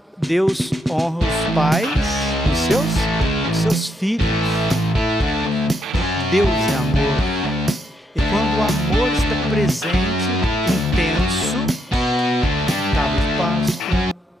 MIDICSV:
0, 0, Header, 1, 4, 480
1, 0, Start_track
1, 0, Tempo, 497925
1, 1180, Time_signature, 4, 2, 24, 8
1, 13606, End_track
2, 0, Start_track
2, 0, Title_t, "Distorted electric guitar"
2, 0, Program_c, 0, 30
2, 1169, Note_on_c, 0, 45, 93
2, 1177, Note_on_c, 0, 52, 99
2, 1181, Note_on_c, 0, 57, 99
2, 1397, Note_off_c, 0, 45, 0
2, 1402, Note_off_c, 0, 52, 0
2, 1409, Note_on_c, 0, 45, 60
2, 1413, Note_off_c, 0, 57, 0
2, 1413, Note_on_c, 0, 52, 77
2, 1606, Note_off_c, 0, 45, 0
2, 1608, Note_off_c, 0, 52, 0
2, 1883, Note_on_c, 0, 49, 92
2, 1888, Note_on_c, 0, 56, 101
2, 1892, Note_on_c, 0, 61, 104
2, 2364, Note_off_c, 0, 49, 0
2, 2366, Note_off_c, 0, 56, 0
2, 2368, Note_off_c, 0, 61, 0
2, 2369, Note_on_c, 0, 52, 89
2, 2378, Note_on_c, 0, 59, 102
2, 2381, Note_on_c, 0, 64, 105
2, 2601, Note_off_c, 0, 52, 0
2, 2605, Note_on_c, 0, 45, 67
2, 2609, Note_off_c, 0, 59, 0
2, 2612, Note_off_c, 0, 64, 0
2, 2612, Note_on_c, 0, 52, 73
2, 2804, Note_off_c, 0, 45, 0
2, 2807, Note_off_c, 0, 52, 0
2, 2844, Note_on_c, 0, 45, 92
2, 2854, Note_on_c, 0, 57, 105
2, 2855, Note_on_c, 0, 52, 101
2, 3084, Note_off_c, 0, 45, 0
2, 3088, Note_off_c, 0, 57, 0
2, 3089, Note_off_c, 0, 52, 0
2, 3093, Note_on_c, 0, 49, 85
2, 3097, Note_on_c, 0, 56, 92
2, 3106, Note_on_c, 0, 61, 106
2, 3322, Note_off_c, 0, 49, 0
2, 3326, Note_on_c, 0, 45, 65
2, 3327, Note_off_c, 0, 56, 0
2, 3331, Note_on_c, 0, 52, 74
2, 3335, Note_off_c, 0, 61, 0
2, 3523, Note_off_c, 0, 45, 0
2, 3526, Note_off_c, 0, 52, 0
2, 4038, Note_on_c, 0, 45, 95
2, 4050, Note_on_c, 0, 52, 101
2, 4054, Note_on_c, 0, 57, 104
2, 4519, Note_off_c, 0, 45, 0
2, 4519, Note_off_c, 0, 52, 0
2, 4527, Note_off_c, 0, 57, 0
2, 4529, Note_on_c, 0, 45, 61
2, 4531, Note_on_c, 0, 52, 70
2, 4724, Note_off_c, 0, 45, 0
2, 4725, Note_off_c, 0, 52, 0
2, 4774, Note_on_c, 0, 57, 96
2, 4778, Note_on_c, 0, 64, 100
2, 4780, Note_on_c, 0, 69, 110
2, 5007, Note_off_c, 0, 57, 0
2, 5009, Note_off_c, 0, 64, 0
2, 5011, Note_off_c, 0, 69, 0
2, 5012, Note_on_c, 0, 50, 93
2, 5018, Note_on_c, 0, 57, 99
2, 5022, Note_on_c, 0, 62, 111
2, 5233, Note_off_c, 0, 50, 0
2, 5242, Note_off_c, 0, 57, 0
2, 5245, Note_on_c, 0, 50, 66
2, 5251, Note_off_c, 0, 62, 0
2, 5253, Note_on_c, 0, 57, 75
2, 5442, Note_off_c, 0, 50, 0
2, 5446, Note_off_c, 0, 57, 0
2, 5723, Note_on_c, 0, 54, 89
2, 5729, Note_on_c, 0, 61, 96
2, 5740, Note_on_c, 0, 66, 98
2, 6201, Note_off_c, 0, 54, 0
2, 6204, Note_off_c, 0, 61, 0
2, 6210, Note_off_c, 0, 66, 0
2, 6216, Note_on_c, 0, 57, 83
2, 6224, Note_on_c, 0, 64, 91
2, 6228, Note_on_c, 0, 69, 95
2, 6448, Note_off_c, 0, 57, 0
2, 6452, Note_off_c, 0, 64, 0
2, 6454, Note_off_c, 0, 69, 0
2, 6456, Note_on_c, 0, 50, 66
2, 6462, Note_on_c, 0, 57, 74
2, 6647, Note_off_c, 0, 50, 0
2, 6650, Note_off_c, 0, 57, 0
2, 6701, Note_on_c, 0, 50, 101
2, 6707, Note_on_c, 0, 57, 95
2, 6709, Note_on_c, 0, 62, 102
2, 6928, Note_off_c, 0, 50, 0
2, 6931, Note_on_c, 0, 54, 95
2, 6933, Note_off_c, 0, 57, 0
2, 6935, Note_off_c, 0, 62, 0
2, 6938, Note_on_c, 0, 61, 100
2, 6945, Note_on_c, 0, 66, 104
2, 7166, Note_off_c, 0, 54, 0
2, 7169, Note_off_c, 0, 61, 0
2, 7172, Note_off_c, 0, 66, 0
2, 7175, Note_on_c, 0, 50, 69
2, 7182, Note_on_c, 0, 57, 72
2, 7367, Note_off_c, 0, 50, 0
2, 7370, Note_off_c, 0, 57, 0
2, 7888, Note_on_c, 0, 50, 90
2, 7897, Note_on_c, 0, 57, 98
2, 7908, Note_on_c, 0, 62, 100
2, 8362, Note_off_c, 0, 50, 0
2, 8365, Note_off_c, 0, 57, 0
2, 8373, Note_on_c, 0, 50, 63
2, 8374, Note_off_c, 0, 62, 0
2, 8376, Note_on_c, 0, 57, 73
2, 8566, Note_off_c, 0, 50, 0
2, 8568, Note_off_c, 0, 57, 0
2, 8602, Note_on_c, 0, 62, 99
2, 8612, Note_on_c, 0, 69, 94
2, 8618, Note_on_c, 0, 74, 100
2, 8842, Note_off_c, 0, 62, 0
2, 8846, Note_off_c, 0, 69, 0
2, 8847, Note_on_c, 0, 50, 96
2, 8849, Note_off_c, 0, 74, 0
2, 8852, Note_on_c, 0, 57, 98
2, 8863, Note_on_c, 0, 62, 99
2, 9084, Note_off_c, 0, 50, 0
2, 9086, Note_off_c, 0, 57, 0
2, 9092, Note_off_c, 0, 62, 0
2, 9100, Note_on_c, 0, 50, 62
2, 9102, Note_on_c, 0, 57, 70
2, 9290, Note_off_c, 0, 50, 0
2, 9291, Note_off_c, 0, 57, 0
2, 9574, Note_on_c, 0, 54, 82
2, 9575, Note_on_c, 0, 61, 96
2, 9585, Note_on_c, 0, 66, 99
2, 10045, Note_off_c, 0, 61, 0
2, 10049, Note_off_c, 0, 54, 0
2, 10049, Note_on_c, 0, 57, 89
2, 10053, Note_off_c, 0, 66, 0
2, 10057, Note_on_c, 0, 64, 104
2, 10064, Note_on_c, 0, 69, 98
2, 10286, Note_off_c, 0, 57, 0
2, 10290, Note_off_c, 0, 64, 0
2, 10294, Note_off_c, 0, 69, 0
2, 10295, Note_on_c, 0, 50, 69
2, 10299, Note_on_c, 0, 57, 71
2, 10488, Note_off_c, 0, 50, 0
2, 10490, Note_off_c, 0, 57, 0
2, 10529, Note_on_c, 0, 50, 102
2, 10535, Note_on_c, 0, 57, 94
2, 10540, Note_on_c, 0, 62, 100
2, 10758, Note_off_c, 0, 50, 0
2, 10762, Note_on_c, 0, 54, 92
2, 10764, Note_off_c, 0, 57, 0
2, 10768, Note_on_c, 0, 61, 94
2, 10772, Note_off_c, 0, 62, 0
2, 10777, Note_on_c, 0, 66, 97
2, 11003, Note_off_c, 0, 54, 0
2, 11006, Note_off_c, 0, 61, 0
2, 11011, Note_off_c, 0, 66, 0
2, 11011, Note_on_c, 0, 50, 65
2, 11013, Note_on_c, 0, 57, 75
2, 11207, Note_off_c, 0, 50, 0
2, 11208, Note_off_c, 0, 57, 0
2, 11487, Note_on_c, 0, 59, 93
2, 11494, Note_on_c, 0, 66, 101
2, 11503, Note_on_c, 0, 71, 103
2, 11967, Note_off_c, 0, 59, 0
2, 11970, Note_off_c, 0, 66, 0
2, 11975, Note_off_c, 0, 71, 0
2, 11977, Note_on_c, 0, 50, 99
2, 11981, Note_on_c, 0, 57, 98
2, 11991, Note_on_c, 0, 62, 112
2, 12212, Note_off_c, 0, 50, 0
2, 12214, Note_off_c, 0, 57, 0
2, 12217, Note_off_c, 0, 62, 0
2, 12219, Note_on_c, 0, 55, 89
2, 12228, Note_on_c, 0, 62, 98
2, 12234, Note_on_c, 0, 67, 113
2, 12453, Note_off_c, 0, 55, 0
2, 12458, Note_off_c, 0, 62, 0
2, 12461, Note_off_c, 0, 67, 0
2, 12463, Note_on_c, 0, 50, 94
2, 12470, Note_on_c, 0, 57, 93
2, 12472, Note_on_c, 0, 62, 102
2, 12685, Note_off_c, 0, 50, 0
2, 12694, Note_off_c, 0, 57, 0
2, 12696, Note_off_c, 0, 62, 0
2, 12697, Note_on_c, 0, 50, 101
2, 12705, Note_on_c, 0, 57, 99
2, 12707, Note_on_c, 0, 62, 109
2, 12933, Note_off_c, 0, 50, 0
2, 12937, Note_off_c, 0, 57, 0
2, 12938, Note_off_c, 0, 62, 0
2, 12943, Note_on_c, 0, 50, 64
2, 12953, Note_on_c, 0, 57, 73
2, 13136, Note_off_c, 0, 50, 0
2, 13140, Note_off_c, 0, 57, 0
2, 13416, Note_on_c, 0, 54, 89
2, 13427, Note_on_c, 0, 61, 106
2, 13430, Note_on_c, 0, 66, 104
2, 13606, Note_off_c, 0, 54, 0
2, 13606, Note_off_c, 0, 61, 0
2, 13606, Note_off_c, 0, 66, 0
2, 13606, End_track
3, 0, Start_track
3, 0, Title_t, "Picked electric bass"
3, 0, Program_c, 1, 34
3, 1167, Note_on_c, 1, 33, 100
3, 1396, Note_off_c, 1, 33, 0
3, 1407, Note_on_c, 1, 33, 83
3, 1636, Note_off_c, 1, 33, 0
3, 1887, Note_on_c, 1, 37, 95
3, 2339, Note_off_c, 1, 37, 0
3, 2370, Note_on_c, 1, 40, 93
3, 2597, Note_off_c, 1, 40, 0
3, 2608, Note_on_c, 1, 33, 81
3, 2836, Note_off_c, 1, 33, 0
3, 2849, Note_on_c, 1, 33, 93
3, 3076, Note_off_c, 1, 33, 0
3, 3095, Note_on_c, 1, 37, 96
3, 3319, Note_off_c, 1, 37, 0
3, 3330, Note_on_c, 1, 33, 83
3, 3556, Note_off_c, 1, 33, 0
3, 4054, Note_on_c, 1, 33, 96
3, 4501, Note_off_c, 1, 33, 0
3, 4534, Note_on_c, 1, 33, 80
3, 4758, Note_off_c, 1, 33, 0
3, 4774, Note_on_c, 1, 45, 99
3, 4998, Note_off_c, 1, 45, 0
3, 5014, Note_on_c, 1, 38, 94
3, 5238, Note_off_c, 1, 38, 0
3, 5256, Note_on_c, 1, 38, 81
3, 5479, Note_off_c, 1, 38, 0
3, 5730, Note_on_c, 1, 42, 91
3, 6178, Note_off_c, 1, 42, 0
3, 6214, Note_on_c, 1, 45, 94
3, 6437, Note_off_c, 1, 45, 0
3, 6445, Note_on_c, 1, 38, 80
3, 6673, Note_off_c, 1, 38, 0
3, 6686, Note_on_c, 1, 38, 94
3, 6913, Note_off_c, 1, 38, 0
3, 6925, Note_on_c, 1, 42, 102
3, 7153, Note_off_c, 1, 42, 0
3, 7170, Note_on_c, 1, 38, 76
3, 7395, Note_off_c, 1, 38, 0
3, 7887, Note_on_c, 1, 38, 87
3, 8337, Note_off_c, 1, 38, 0
3, 8363, Note_on_c, 1, 38, 78
3, 8592, Note_off_c, 1, 38, 0
3, 8617, Note_on_c, 1, 50, 91
3, 8840, Note_off_c, 1, 50, 0
3, 8848, Note_on_c, 1, 38, 94
3, 9075, Note_off_c, 1, 38, 0
3, 9086, Note_on_c, 1, 38, 77
3, 9314, Note_off_c, 1, 38, 0
3, 9581, Note_on_c, 1, 42, 89
3, 10026, Note_off_c, 1, 42, 0
3, 10058, Note_on_c, 1, 45, 94
3, 10281, Note_off_c, 1, 45, 0
3, 10285, Note_on_c, 1, 38, 82
3, 10514, Note_off_c, 1, 38, 0
3, 10544, Note_on_c, 1, 38, 92
3, 10764, Note_off_c, 1, 38, 0
3, 10781, Note_on_c, 1, 42, 97
3, 11003, Note_off_c, 1, 42, 0
3, 11010, Note_on_c, 1, 38, 84
3, 11237, Note_off_c, 1, 38, 0
3, 11508, Note_on_c, 1, 47, 97
3, 11952, Note_off_c, 1, 47, 0
3, 11986, Note_on_c, 1, 38, 100
3, 12207, Note_off_c, 1, 38, 0
3, 12216, Note_on_c, 1, 43, 96
3, 12442, Note_off_c, 1, 43, 0
3, 12463, Note_on_c, 1, 38, 100
3, 12686, Note_off_c, 1, 38, 0
3, 12705, Note_on_c, 1, 38, 100
3, 12928, Note_off_c, 1, 38, 0
3, 12937, Note_on_c, 1, 38, 85
3, 13163, Note_off_c, 1, 38, 0
3, 13423, Note_on_c, 1, 42, 96
3, 13606, Note_off_c, 1, 42, 0
3, 13606, End_track
4, 0, Start_track
4, 0, Title_t, "Drums"
4, 217, Note_on_c, 9, 38, 71
4, 313, Note_off_c, 9, 38, 0
4, 459, Note_on_c, 9, 38, 81
4, 556, Note_off_c, 9, 38, 0
4, 576, Note_on_c, 9, 38, 84
4, 672, Note_off_c, 9, 38, 0
4, 695, Note_on_c, 9, 38, 92
4, 791, Note_off_c, 9, 38, 0
4, 828, Note_on_c, 9, 38, 93
4, 924, Note_off_c, 9, 38, 0
4, 946, Note_on_c, 9, 38, 97
4, 1042, Note_off_c, 9, 38, 0
4, 1171, Note_on_c, 9, 36, 106
4, 1172, Note_on_c, 9, 49, 61
4, 1267, Note_off_c, 9, 36, 0
4, 1268, Note_off_c, 9, 49, 0
4, 1655, Note_on_c, 9, 49, 63
4, 1658, Note_on_c, 9, 54, 95
4, 1659, Note_on_c, 9, 38, 119
4, 1751, Note_off_c, 9, 49, 0
4, 1754, Note_off_c, 9, 54, 0
4, 1756, Note_off_c, 9, 38, 0
4, 1892, Note_on_c, 9, 36, 113
4, 1989, Note_off_c, 9, 36, 0
4, 2131, Note_on_c, 9, 49, 70
4, 2227, Note_off_c, 9, 49, 0
4, 2373, Note_on_c, 9, 36, 107
4, 2469, Note_off_c, 9, 36, 0
4, 2606, Note_on_c, 9, 49, 67
4, 2610, Note_on_c, 9, 54, 94
4, 2611, Note_on_c, 9, 38, 116
4, 2702, Note_off_c, 9, 49, 0
4, 2706, Note_off_c, 9, 54, 0
4, 2707, Note_off_c, 9, 38, 0
4, 2857, Note_on_c, 9, 36, 105
4, 2953, Note_off_c, 9, 36, 0
4, 3096, Note_on_c, 9, 36, 102
4, 3098, Note_on_c, 9, 49, 61
4, 3193, Note_off_c, 9, 36, 0
4, 3194, Note_off_c, 9, 49, 0
4, 3566, Note_on_c, 9, 54, 106
4, 3577, Note_on_c, 9, 49, 61
4, 3581, Note_on_c, 9, 38, 110
4, 3662, Note_off_c, 9, 54, 0
4, 3673, Note_off_c, 9, 49, 0
4, 3678, Note_off_c, 9, 38, 0
4, 4058, Note_on_c, 9, 36, 108
4, 4061, Note_on_c, 9, 49, 59
4, 4154, Note_off_c, 9, 36, 0
4, 4157, Note_off_c, 9, 49, 0
4, 4533, Note_on_c, 9, 54, 90
4, 4539, Note_on_c, 9, 49, 62
4, 4544, Note_on_c, 9, 38, 118
4, 4629, Note_off_c, 9, 54, 0
4, 4635, Note_off_c, 9, 49, 0
4, 4640, Note_off_c, 9, 38, 0
4, 4778, Note_on_c, 9, 36, 105
4, 4874, Note_off_c, 9, 36, 0
4, 5018, Note_on_c, 9, 36, 105
4, 5019, Note_on_c, 9, 49, 62
4, 5114, Note_off_c, 9, 36, 0
4, 5116, Note_off_c, 9, 49, 0
4, 5491, Note_on_c, 9, 49, 62
4, 5494, Note_on_c, 9, 54, 106
4, 5496, Note_on_c, 9, 38, 119
4, 5587, Note_off_c, 9, 49, 0
4, 5590, Note_off_c, 9, 54, 0
4, 5592, Note_off_c, 9, 38, 0
4, 5733, Note_on_c, 9, 36, 112
4, 5737, Note_on_c, 9, 49, 102
4, 5830, Note_off_c, 9, 36, 0
4, 5833, Note_off_c, 9, 49, 0
4, 5979, Note_on_c, 9, 49, 65
4, 6076, Note_off_c, 9, 49, 0
4, 6210, Note_on_c, 9, 36, 111
4, 6307, Note_off_c, 9, 36, 0
4, 6439, Note_on_c, 9, 54, 107
4, 6442, Note_on_c, 9, 49, 68
4, 6447, Note_on_c, 9, 38, 119
4, 6536, Note_off_c, 9, 54, 0
4, 6538, Note_off_c, 9, 49, 0
4, 6543, Note_off_c, 9, 38, 0
4, 6689, Note_on_c, 9, 36, 111
4, 6786, Note_off_c, 9, 36, 0
4, 6928, Note_on_c, 9, 36, 110
4, 6928, Note_on_c, 9, 49, 68
4, 7024, Note_off_c, 9, 49, 0
4, 7025, Note_off_c, 9, 36, 0
4, 7400, Note_on_c, 9, 49, 63
4, 7401, Note_on_c, 9, 54, 108
4, 7405, Note_on_c, 9, 38, 113
4, 7497, Note_off_c, 9, 49, 0
4, 7498, Note_off_c, 9, 54, 0
4, 7502, Note_off_c, 9, 38, 0
4, 7891, Note_on_c, 9, 36, 104
4, 7892, Note_on_c, 9, 49, 60
4, 7988, Note_off_c, 9, 36, 0
4, 7988, Note_off_c, 9, 49, 0
4, 8372, Note_on_c, 9, 54, 91
4, 8373, Note_on_c, 9, 49, 62
4, 8378, Note_on_c, 9, 38, 112
4, 8469, Note_off_c, 9, 49, 0
4, 8469, Note_off_c, 9, 54, 0
4, 8474, Note_off_c, 9, 38, 0
4, 8617, Note_on_c, 9, 36, 110
4, 8714, Note_off_c, 9, 36, 0
4, 8857, Note_on_c, 9, 36, 106
4, 8862, Note_on_c, 9, 49, 59
4, 8953, Note_off_c, 9, 36, 0
4, 8958, Note_off_c, 9, 49, 0
4, 9335, Note_on_c, 9, 49, 59
4, 9340, Note_on_c, 9, 38, 115
4, 9345, Note_on_c, 9, 54, 95
4, 9431, Note_off_c, 9, 49, 0
4, 9436, Note_off_c, 9, 38, 0
4, 9441, Note_off_c, 9, 54, 0
4, 9582, Note_on_c, 9, 36, 111
4, 9678, Note_off_c, 9, 36, 0
4, 9827, Note_on_c, 9, 49, 62
4, 9923, Note_off_c, 9, 49, 0
4, 10063, Note_on_c, 9, 36, 110
4, 10160, Note_off_c, 9, 36, 0
4, 10289, Note_on_c, 9, 54, 83
4, 10303, Note_on_c, 9, 49, 68
4, 10308, Note_on_c, 9, 38, 121
4, 10385, Note_off_c, 9, 54, 0
4, 10400, Note_off_c, 9, 49, 0
4, 10404, Note_off_c, 9, 38, 0
4, 10544, Note_on_c, 9, 36, 105
4, 10641, Note_off_c, 9, 36, 0
4, 10784, Note_on_c, 9, 36, 103
4, 10790, Note_on_c, 9, 49, 65
4, 10880, Note_off_c, 9, 36, 0
4, 10887, Note_off_c, 9, 49, 0
4, 11262, Note_on_c, 9, 54, 92
4, 11263, Note_on_c, 9, 49, 67
4, 11268, Note_on_c, 9, 38, 117
4, 11358, Note_off_c, 9, 54, 0
4, 11359, Note_off_c, 9, 49, 0
4, 11364, Note_off_c, 9, 38, 0
4, 11504, Note_on_c, 9, 49, 101
4, 11506, Note_on_c, 9, 36, 109
4, 11600, Note_off_c, 9, 49, 0
4, 11602, Note_off_c, 9, 36, 0
4, 11748, Note_on_c, 9, 49, 60
4, 11844, Note_off_c, 9, 49, 0
4, 11986, Note_on_c, 9, 36, 107
4, 12083, Note_off_c, 9, 36, 0
4, 12225, Note_on_c, 9, 54, 94
4, 12226, Note_on_c, 9, 49, 64
4, 12231, Note_on_c, 9, 38, 116
4, 12321, Note_off_c, 9, 54, 0
4, 12322, Note_off_c, 9, 49, 0
4, 12327, Note_off_c, 9, 38, 0
4, 12466, Note_on_c, 9, 36, 113
4, 12562, Note_off_c, 9, 36, 0
4, 12705, Note_on_c, 9, 49, 58
4, 12707, Note_on_c, 9, 36, 108
4, 12802, Note_off_c, 9, 49, 0
4, 12803, Note_off_c, 9, 36, 0
4, 13180, Note_on_c, 9, 54, 105
4, 13186, Note_on_c, 9, 49, 58
4, 13191, Note_on_c, 9, 38, 113
4, 13277, Note_off_c, 9, 54, 0
4, 13283, Note_off_c, 9, 49, 0
4, 13288, Note_off_c, 9, 38, 0
4, 13429, Note_on_c, 9, 36, 111
4, 13526, Note_off_c, 9, 36, 0
4, 13606, End_track
0, 0, End_of_file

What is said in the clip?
Deus honra os pais nos seus seus filhos. Deus é amor. E quando o amor está presente, intenso, oitava de Páscoa,